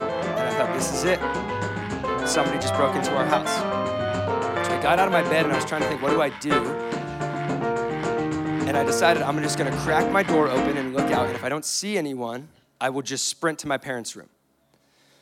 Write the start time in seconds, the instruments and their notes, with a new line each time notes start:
Already playing: upright bass F2, grand piano A2 A3 A4, trombone C3, alto saxophone A4
0.09 trombone E3, alto saxophone C5, high bongo, high conga, maracas
0.22 grand piano E3 E4 E5, trombone F3, alto saxophone D5, high bongo, high conga, short guiro, maracas
0.36 upright bass A2, trombone A3, alto saxophone E5, high bongo, high conga, short guiro, maracas
0.50 grand piano A3 A4 A5, high bongo, high conga, long guiro, maracas
0.64 grand piano E3 E4 E5, trombone F3, alto saxophone D5, high bongo, high conga, maracas
0.78 upright bass C#2, trombone E3, alto saxophone C5, high bongo, low bongo, high conga, short guiro, maracas
0.92 trombone C3, grand piano F3 F4 F5, alto saxophone A4, high conga, short guiro, maracas
1.06 trombone B2, alto saxophone G#4, high bongo, high conga, long guiro, maracas
1.20 trombone C#3, grand piano B3 B4 B5, alto saxophone A#4, high bongo, high conga, maracas
1.34 trombone B2, grand piano G#3 G#4 G#5, alto saxophone G#4, high bongo, high conga, short guiro, maracas
1.48 upright bass G#1, grand piano B3 B4 B5, high bongo, high conga, short guiro, maracas
1.62 high bongo, high conga, long guiro, maracas
1.75 grand piano G#3 G#4 G#5, high bongo, high conga, maracas
1.90 upright bass C2, high bongo, low bongo, low conga, short guiro, maracas
2.03 trombone B2, grand piano C4 C5 C6, low conga, short guiro, maracas
2.08 alto saxophone A4
2.18 grand piano C3 C4 C5, trombone D3, alto saxophone B4, high bongo, high conga, long guiro, maracas
2.32 trombone E3, alto saxophone C5, high conga, maracas
2.46 grand piano G3 G4 G5, high bongo, high conga, short guiro, maracas
2.60 upright bass G2, trombone G3, alto saxophone E5, high bongo, high conga, short guiro, maracas
2.73 grand piano C4 C5 C6, high bongo, high conga, long guiro, maracas
2.87 trombone F#3, grand piano G3 G4 G5, alto saxophone D5, high bongo, high conga, maracas
3.01 upright bass A2, trombone E3, high bongo, low bongo, high conga, short guiro, maracas
3.05 alto saxophone C5
3.14 grand piano D#3 D#4 D#5, trombone F#3, high conga, short guiro, maracas
3.19 alto saxophone D5
3.29 trombone G3, alto saxophone D#5, high bongo, high conga, long guiro, maracas
3.43 trombone A3, grand piano C4 C5 C6, alto saxophone F5, high bongo, high conga, maracas
3.57 grand piano G3 G4 G5, trombone G3, alto saxophone D#5, high bongo, high conga, short guiro, maracas
3.71 upright bass G#2, grand piano C4 C5 C6, high bongo, high conga, short guiro, maracas
3.85 high bongo, high conga, low conga, long guiro, maracas
3.99 grand piano F#3 F#4 F#5, high bongo, high conga, low conga, maracas
4.13 upright bass G2, high bongo, low bongo, high conga, short guiro, maracas
4.27 trombone C3, grand piano A#3 A#4 A#5, alto saxophone A4, high conga, short guiro, maracas
4.41 grand piano A#2 A#3 A#4, high bongo, high conga, long guiro, maracas
4.56 trombone F3, alto saxophone D5, high bongo, high conga, maracas
4.69 grand piano F3 F4 F5, high bongo, high conga, short guiro, maracas
4.83 upright bass D2, trombone D#3, alto saxophone C5, high bongo, high conga, short guiro, maracas
4.97 trombone D3, grand piano A#3 A#4 A#5, alto saxophone A#4, high bongo, high conga, long guiro, maracas
5.11 grand piano F3 F4 F5, trombone F3, alto saxophone C5, high bongo, high conga, maracas
5.24 upright bass A1, high bongo, low bongo, high conga, short guiro, maracas
5.38 trombone C3, grand piano D#3 D#4 D#5, alto saxophone A4, high conga, short guiro, maracas
5.52 upright bass A1, trombone D#3, grand piano G4 A4 C5, alto saxophone C5, high bongo, high conga, long guiro, maracas
5.80 upright bass A1, trombone D#3, grand piano G4 A4 C5, alto saxophone C5, high bongo, high conga, long guiro, maracas
6.08 upright bass D2, trombone D3, grand piano A4 C5 D5, alto saxophone A4, high bongo, high conga, maracas
6.50 upright bass D2, trombone D3, grand piano A4 C5 D5, alto saxophone A4, high bongo, high conga, long guiro, maracas
6.65 grand piano A#2 A#3 A#4, high bongo, high conga, long guiro, maracas
6.78 high conga, maracas
6.92 grand piano D3 D4 F4, high bongo, high conga, short guiro, maracas
7.06 upright bass D2, high bongo, high conga, short guiro, maracas
7.19 grand piano D3 D4 F4, high bongo, high conga, long guiro, maracas
7.33 grand piano D3 D4 F4, high bongo, high conga, maracas
7.47 upright bass C2, high bongo, low bongo, high conga, short guiro, maracas
7.60 grand piano A#2 A#3 A#4, short guiro, maracas
7.76 high bongo, high conga, long guiro, maracas
7.89 grand piano D#3 D#4 G4, high conga, maracas
8.03 grand piano A#2 A#3 A#4, high bongo, high conga, short guiro, maracas
8.16 upright bass C2, grand piano D#3 D#4 G4, high bongo, high conga, short guiro, maracas
8.31 high bongo, high conga, low conga, long guiro, maracas
8.44 upright bass A1, grand piano D#3 D#4 G4, high bongo, high conga, maracas
8.59 upright bass G1, high bongo, low bongo, high conga, short guiro, maracas
8.73 grand piano A#2 A#3 A#4, high bongo, high conga, short guiro, maracas
8.87 grand piano A#2 A#3 A#4, high bongo, high conga, long guiro, maracas
9.01 high conga, maracas
9.15 grand piano D3 D4 F4, high bongo, high conga, short guiro, maracas
9.29 upright bass D2, high bongo, high conga, short guiro, maracas
9.43 grand piano D3 D4 F4, high bongo, high conga, long guiro, maracas
9.57 grand piano D3 D4 F4, high bongo, high conga, maracas
9.71 upright bass C2, high bongo, low bongo, high conga, short guiro, maracas
9.86 grand piano A#2 A#3 A#4, high bongo, high conga, short guiro, maracas
10.00 upright bass C2, grand piano A#3 C4 D#4, low bongo, high conga, long guiro, maracas
10.27 upright bass C2, grand piano A#3 C4 D#4, low bongo, high conga, long guiro, maracas
10.55 upright bass C2, grand piano A#3 C4 D#4, low bongo, high conga, long guiro, maracas
10.97 upright bass C2, grand piano A#3 C4 D#4, low bongo, high conga, long guiro, maracas
11.11 upright bass G1, grand piano G3 D4 F4 G4 A#4 D5, low bongo, low conga, long guiro, maracas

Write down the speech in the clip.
And I thought, this is it. Somebody just broke into our house. So I got out of my bed and I was trying to think, what do I do? And I decided I'm just gonna crack my door open and look out. And if I don't see anyone, I will just sprint to my parents' room.